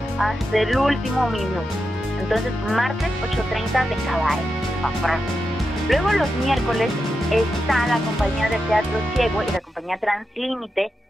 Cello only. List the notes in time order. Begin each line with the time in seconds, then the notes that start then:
Already playing: C#4
0.42 F4
1.09 A#4
1.72 G#4
2.36 F4
3.01 F#4
3.67 A#4
4.30 F#4
4.97 F4
5.61 D#4
6.26 G4
6.90 F4
7.55 D#4
8.20 C#4
8.51 F4
8.81 F#4
9.46 F4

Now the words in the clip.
hasta el último minuto. Entonces, martes 8.30 de cabaret. Luego los miércoles está la compañía de teatro ciego y la compañía Translímite